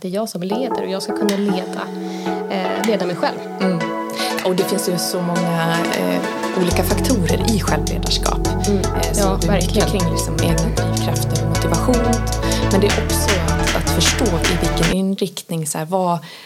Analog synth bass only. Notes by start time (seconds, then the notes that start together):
6.71 F#1
6.90 F#1
7.29 F#1
7.40 F#1
7.67 F#1
8.45 F#1
8.84 F#1
8.94 F#1
9.80 A1
10.00 A1
10.39 A1
10.49 A1
10.77 A1
11.55 A1
11.93 A1
12.04 A1
12.43 A1
12.62 A1
12.90 E1
13.10 E1
13.48 E1
13.59 E1
13.87 E1
14.64 E1